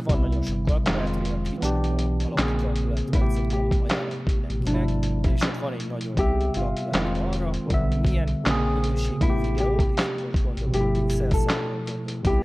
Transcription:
0.00 0.12 B2 medium
0.00 0.11 F3 medium
0.00 0.11 A3 medium
0.00 0.11 E4 medium
0.07 0.42 C2 loud
0.07 0.84 C3 medium
0.07 0.86 G3 medium
0.07 kick loud
0.07 closed hi-hat medium
0.12 0.87 B3 medium
0.12 0.88 E4 medium
0.33 closed hi-hat soft
0.47 0.66 G1 medium
0.47 closed hi-hat medium
0.67 kick loud
0.67 closed hi-hat medium
0.84 1.50 F1 loud
0.84 1.61 D#3 medium
0.84 1.62 G#3 medium
0.84 snare loud
0.84 clap medium
0.84 closed hi-hat medium
0.89 1.63 C4 medium
0.89 0.96 D#4 medium
0.98 1.68 F4 medium
1.07 closed hi-hat soft
1.25 closed hi-hat medium
1.46 closed hi-hat soft
1.58 2.36 E3 medium
1.58 2.37 B3 medium
1.62 2.26 B1 loud
1.62 2.38 D4 medium
1.62 2.39 G4 medium
1.62 closed hi-hat medium
1.84 closed hi-hat soft
1.99 closed hi-hat medium
2.20 closed hi-hat soft
2.35 3.02 A#1 loud
2.35 3.12 C#3 medium
2.35 3.13 A#3 medium
2.35 snare loud
2.35 clap medium
2.39 3.14 C4 medium
2.39 3.16 G#4 medium
2.39 closed hi-hat medium
2.59 closed hi-hat soft
2.76 closed hi-hat medium
2.97 closed hi-hat medium
3.08 4.59 C3 medium
3.12 3.78 A1 loud
3.12 4.62 A3 medium
3.12 3.48 E4 loud
3.12 kick loud
3.12 closed hi-hat medium
3.17 4.64 B3 medium
3.21 4.66 G4 medium
3.36 closed hi-hat soft
3.50 4.62 G4 medium
3.50 closed hi-hat medium
3.71 kick medium
3.71 closed hi-hat medium
3.90 snare medium
3.90 clap medium
3.90 closed hi-hat medium
4.11 closed hi-hat soft
4.27 kick medium
4.27 closed hi-hat medium
4.49 4.63 A1 medium
4.49 closed hi-hat soft
4.60 6.12 B2 medium
4.65 5.30 G1 loud
4.65 6.14 F3 medium
4.65 5.22 D4 medium
4.65 closed hi-hat medium
4.69 6.16 A3 medium
4.74 6.19 E4 medium
4.88 closed hi-hat soft
5.03 closed hi-hat medium
5.24 6.14 E4 medium
5.24 kick medium
5.24 closed hi-hat soft
5.42 snare loud
5.42 clap medium
5.42 closed hi-hat medium
5.80 closed hi-hat medium
6.01 closed hi-hat medium
6.14 6.50 C2 loud
6.14 6.92 C3 medium
6.14 6.93 G3 medium
6.14 kick loud
6.14 closed hi-hat medium
6.18 6.94 B3 medium
6.18 6.52 G4 loud
6.18 6.95 E5 medium
6.41 closed hi-hat soft
6.54 6.74 G1 medium
6.54 9.18 F4 medium
6.54 closed hi-hat medium
6.77 closed hi-hat medium
6.91 7.58 F1 loud
6.91 7.68 D#3 medium
6.91 7.70 G#3 medium
6.91 snare loud
6.91 clap medium
6.91 closed hi-hat medium
6.96 7.71 C4 medium
6.96 7.03 E4 medium
7.05 7.75 F4 medium
7.15 closed hi-hat soft
7.33 closed hi-hat medium
7.54 closed hi-hat soft
7.67 8.34 B1 loud
7.67 8.44 D3 medium
7.67 8.45 G3 medium
7.67 kick medium
7.67 closed hi-hat medium
7.72 8.46 B3 medium
7.72 8.48 E5 medium
7.92 closed hi-hat soft
8.04 kick medium
8.04 closed hi-hat medium
8.27 closed hi-hat soft
8.44 9.10 A#1 loud
8.44 9.20 C#3 medium
8.44 9.21 A#3 medium
8.44 snare loud
8.44 clap medium
8.44 closed hi-hat medium
8.48 9.23 C4 medium
8.48 9.24 G#4 medium
8.84 closed hi-hat medium
9.04 closed hi-hat medium
9.16 10.67 C3 medium
9.20 9.86 A1 loud
9.20 10.69 A3 medium
9.20 9.56 E4 loud
9.20 kick loud
9.20 closed hi-hat medium
9.25 10.72 B3 medium
9.29 10.74 G4 medium
9.44 closed hi-hat soft
9.58 10.70 G4 medium
9.58 closed hi-hat medium
9.79 kick medium
9.79 closed hi-hat medium
9.97 snare loud
9.97 clap medium
9.97 closed hi-hat medium
10.18 closed hi-hat soft
10.34 kick loud
10.34 closed hi-hat medium
10.57 10.71 A1 medium
10.57 closed hi-hat soft
10.67 12.19 B2 medium
10.71 11.38 G1 loud
10.71 12.21 F3 medium
10.71 11.29 G4 medium
10.71 closed hi-hat medium
10.76 12.23 A3 medium
10.80 12.26 E4 medium
10.95 closed hi-hat soft
11.10 closed hi-hat medium
11.31 12.22 A4 medium
11.31 kick medium
11.31 closed hi-hat soft
11.50 snare loud
11.50 clap medium
11.50 closed hi-hat medium
11.87 closed hi-hat medium
12.08 closed hi-hat medium
12.22 12.43 C2 loud
12.22 12.43 C3 medium
12.22 12.43 G3 medium
12.22 kick loud
12.22 closed hi-hat medium
12.27 12.43 B3 medium
12.27 12.43 E4 medium
12.27 12.43 G4 loud

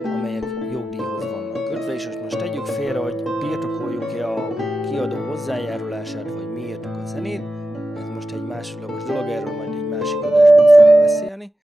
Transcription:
0.04 2.86 A3 medium
0.04 0.21 G4 loud
0.42 1.55 A4 medium
0.61 1.72 E4 medium
0.99 1.19 C5 loud
1.17 2.86 E3 medium
1.17 1.54 C#5 loud
1.55 1.75 C#5 loud
1.72 3.43 E4 medium
1.72 2.32 D#5 loud
2.11 3.42 A4 soft
2.31 4.56 A2 medium
2.31 2.57 C#5 loud
2.57 2.66 C5 medium
2.69 3.24 C#5 loud
2.86 3.43 E3 medium
3.26 4.01 C5 medium
3.43 4.00 E3 medium
3.43 4.54 E4 medium
3.80 4.62 C#4 soft
4.00 5.12 E3 medium
4.00 4.37 C#5 medium
4.37 4.50 A4 medium
4.51 5.13 F#4 medium
4.56 6.80 A2 medium
4.56 5.14 G4 loud
4.94 5.48 C#4 soft
5.12 5.68 E3 medium
5.12 7.95 A4 medium
5.48 6.05 C#4 soft
5.69 6.24 E3 medium
5.69 6.61 E4 soft
6.06 6.80 C#4 soft
6.25 7.37 E3 medium
6.63 6.80 E4 soft
6.83 9.06 A2 medium
6.83 7.16 E4 soft
7.18 9.06 E4 medium
7.38 7.94 E3 medium
7.75 8.31 C#4 soft
7.96 8.52 E3 medium
7.96 8.88 A4 soft
8.33 9.07 C#4 soft
8.54 9.09 E3 medium
8.89 9.09 A4 medium
9.09 10.21 D3 medium
9.09 9.45 G4 loud
9.46 10.59 A4 medium
9.67 10.78 A3 medium
10.01 10.22 C5 medium
10.22 11.29 D3 medium
10.22 10.57 D5 medium
10.58 10.77 D5 loud
10.78 11.29 A3 medium
10.78 11.29 D#5 loud
11.15 11.29 A4 soft

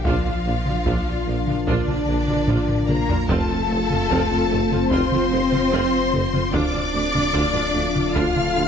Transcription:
0.04 3.30 A#1 medium
0.04 0.14 A#1 medium
0.04 6.50 F3 medium
0.04 1.64 F3 medium
0.04 3.25 D4 medium
0.04 3.13 D4 medium
0.04 0.25 D4 medium
0.04 6.49 F4 medium
0.04 1.67 F4 medium
0.04 6.50 F4 medium
0.04 0.25 F4 medium
0.04 3.25 A#4 medium
0.04 1.67 F5 loud
0.04 taiko medium
0.25 0.33 A#1 medium
0.25 0.34 D4 medium
0.25 0.34 F4 medium
0.46 0.54 A#1 medium
0.46 0.54 A#3 medium
0.46 0.54 D4 medium
0.66 0.75 A#1 medium
0.66 0.75 D4 medium
0.66 0.75 F4 medium
0.66 taiko mid soft
0.86 0.94 A#1 loud
0.86 0.95 A#1 medium
0.86 1.06 D4 medium
0.86 1.06 F4 medium
0.86 taiko medium
1.07 1.15 A#1 medium
1.07 1.16 D4 medium
1.07 1.16 F4 medium
1.27 1.35 A#1 medium
1.27 1.36 A#1 medium
1.27 1.36 A#3 medium
1.27 1.36 D4 medium
1.47 1.56 A#1 medium
1.47 1.55 D4 medium
1.47 1.56 F4 medium
1.47 taiko mid medium
1.67 1.76 A#1 medium
1.67 2.86 D3 medium
1.67 1.86 D4 medium
1.67 2.87 D4 loud
1.67 1.86 F4 medium
1.67 2.89 D5 loud
1.67 taiko medium
1.88 1.96 A#1 medium
1.88 1.96 D4 medium
1.88 1.96 F4 medium
1.88 taiko mid medium
2.08 2.16 A#1 medium
2.08 2.17 A#1 medium
2.08 2.16 A#3 medium
2.08 2.16 D4 medium
2.28 2.36 A#1 medium
2.28 2.36 D4 medium
2.28 2.37 F4 medium
2.28 taiko mid medium
2.48 2.56 A#1 medium
2.48 2.57 A#1 medium
2.48 2.67 D4 medium
2.48 2.67 F4 medium
2.48 taiko low-mid medium
2.69 taiko low-mid loud
2.88 2.97 A#1 medium
2.88 2.96 A#3 medium
2.88 3.28 A#3 loud
2.88 2.96 D4 medium
2.88 3.29 A#4 loud
2.88 3.29 A#5 loud
2.88 taiko mid medium
3.08 3.17 A#1 medium
3.08 3.16 D4 medium
3.08 3.16 F4 medium
3.08 taiko low loud
3.29 6.55 F1 medium
3.29 3.38 F1 loud
3.29 3.37 F2 medium
3.29 4.88 A3 loud
3.29 3.48 C4 medium
3.29 6.50 C4 loud
3.29 6.54 C4 medium
3.29 3.48 F4 medium
3.29 4.91 A4 loud
3.29 6.54 C5 medium
3.29 4.88 A5 loud
3.29 taiko loud
3.49 3.58 F2 medium
3.49 3.57 C4 medium
3.49 3.57 F4 medium
3.69 3.79 F1 medium
3.69 3.78 F2 medium
3.69 3.77 A3 medium
3.69 3.77 C4 medium
3.90 3.99 F2 medium
3.90 3.98 C4 medium
3.90 3.98 F4 medium
3.90 taiko mid medium
4.10 4.19 F1 loud
4.10 4.18 F2 loud
4.10 4.29 C4 medium
4.10 4.29 F4 medium
4.10 taiko medium
4.30 4.39 F2 medium
4.30 4.38 C4 medium
4.30 4.39 F4 medium
4.51 4.59 F1 medium
4.51 4.60 F2 medium
4.51 4.59 A3 medium
4.51 4.59 C4 medium
4.71 4.80 F2 medium
4.71 4.79 C4 medium
4.71 4.79 F4 medium
4.71 taiko mid medium
4.91 5.00 F1 loud
4.91 5.00 F2 loud
4.91 6.54 C4 loud
4.91 5.10 C4 medium
4.91 5.11 F4 medium
4.91 6.51 C5 loud
4.91 6.50 C6 loud
4.91 taiko medium
5.12 5.20 F2 medium
5.12 5.20 C4 medium
5.12 5.20 F4 medium
5.12 taiko mid medium
5.31 5.40 F1 medium
5.31 5.41 F2 medium
5.31 5.39 A3 medium
5.31 5.40 C4 medium
5.51 5.61 F2 medium
5.51 5.60 C4 medium
5.51 5.59 F4 medium
5.51 taiko mid medium
5.72 5.80 F1 loud
5.72 5.81 F2 loud
5.72 5.91 C4 medium
5.72 5.91 F4 medium
6.13 6.21 F1 medium
6.13 6.21 F2 medium
6.13 6.21 A3 medium
6.13 6.21 C4 medium
6.13 taiko mid medium
6.32 6.41 F2 medium
6.32 6.40 C4 medium
6.32 6.40 F4 medium
6.32 taiko mid medium
6.52 8.68 D1 medium
6.52 6.61 D2 loud
6.52 8.68 F3 medium
6.52 8.68 A3 loud
6.52 6.72 D4 loud
6.52 8.12 D4 loud
6.52 8.68 D4 medium
6.52 6.72 F4 loud
6.52 8.68 F4 loud
6.52 8.68 F4 medium
6.52 8.68 A4 medium
6.52 8.15 D5 loud
6.52 8.16 D6 loud
6.52 taiko loud
6.73 6.81 D2 medium
6.73 6.81 D4 medium
6.73 6.81 F4 medium
6.93 7.02 D2 medium
6.93 7.02 A3 medium
6.93 7.01 D4 medium
7.13 7.22 D2 medium
7.13 7.21 D4 medium
7.13 7.21 F4 medium
7.13 taiko mid medium
7.33 7.42 D2 loud
7.33 7.53 D4 loud
7.33 7.53 F4 loud
7.33 taiko medium
7.53 7.61 D2 medium
7.53 7.62 D4 medium
7.53 7.62 F4 medium
7.74 7.82 D2 medium
7.74 7.83 D2 medium
7.74 7.82 A3 medium
7.74 7.82 D4 medium
7.94 8.03 D2 medium
7.94 8.02 D4 medium
7.94 8.02 F4 medium
7.94 taiko mid medium
8.14 8.23 D2 loud
8.14 8.24 D2 loud
8.14 8.33 D4 medium
8.14 8.33 F4 loud
8.14 8.68 F4 loud
8.14 8.68 F5 loud
8.14 8.68 F6 loud
8.14 taiko medium
8.34 8.44 D2 medium
8.34 8.42 D4 medium
8.34 8.43 F4 medium
8.34 taiko mid medium
8.55 8.64 D2 medium
8.55 8.63 A3 medium
8.55 8.63 D4 medium

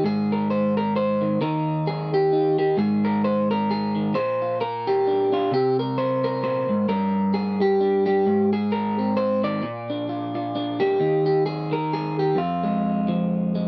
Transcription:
0.00 1.20 D#3 medium
0.04 1.39 G#2 medium
0.04 0.77 G#4 medium
0.32 0.50 A#4 medium
0.50 0.76 C5 medium
0.77 0.96 A#4 medium
0.96 1.41 C5 medium
1.21 1.40 D#3 medium
1.41 2.77 D#2 medium
1.41 2.57 D#3 medium
1.41 2.32 D#4 soft
1.41 2.32 A#4 medium
1.87 2.13 G#4 medium
2.14 2.57 G4 medium
2.33 2.76 D#4 soft
2.58 3.94 D#3 medium
2.58 2.78 G4 medium
2.78 4.12 G#2 medium
2.78 3.50 G#4 medium
3.05 3.24 A#4 medium
3.24 3.50 C5 medium
3.51 4.15 A#4 medium
3.71 4.16 G#4 medium
3.95 4.15 D#3 medium
4.14 5.52 A#2 medium
4.14 4.61 C5 loud
4.42 4.87 F4 soft
4.61 5.33 A#4 medium
4.87 5.52 G4 medium
5.07 5.31 D4 soft
5.32 5.49 D4 medium
5.32 5.52 F4 medium
5.51 6.69 C3 medium
5.51 5.79 G4 loud
5.79 6.23 A#4 medium
5.98 6.42 C5 medium
6.24 6.87 A#4 medium
6.43 6.69 A#2 medium
6.43 6.88 C5 medium
6.69 6.88 G#2 medium
6.89 8.23 G2 medium
6.89 7.80 A#4 medium
7.34 7.60 G#4 loud
7.61 8.05 G4 loud
7.81 8.24 D4 soft
8.06 8.24 G3 medium
8.06 8.52 G4 medium
8.26 9.61 G#2 medium
8.53 8.98 G#4 medium
8.72 9.16 A#4 loud
8.99 9.63 C4 soft
9.17 9.43 C5 loud
9.44 9.63 D#3 medium
9.44 11.00 D5 loud
9.63 11.00 A#2 medium
9.90 10.54 D4 medium
10.09 10.34 F4 soft
10.35 10.79 F4 soft
10.55 10.98 D4 medium
10.80 10.97 A#3 medium
10.80 11.25 G4 loud
11.00 12.35 D#2 medium
11.00 12.35 D#4 soft
11.26 11.45 G4 medium
11.46 11.72 G#4 medium
11.71 12.37 D#3 medium
11.71 12.37 A#4 loud
11.93 12.18 G#4 loud
12.19 12.38 G4 medium
12.36 13.67 F2 medium
12.36 13.67 F4 medium
12.63 13.54 G#3 soft
13.08 13.67 F3 medium
13.55 13.67 G#3 soft

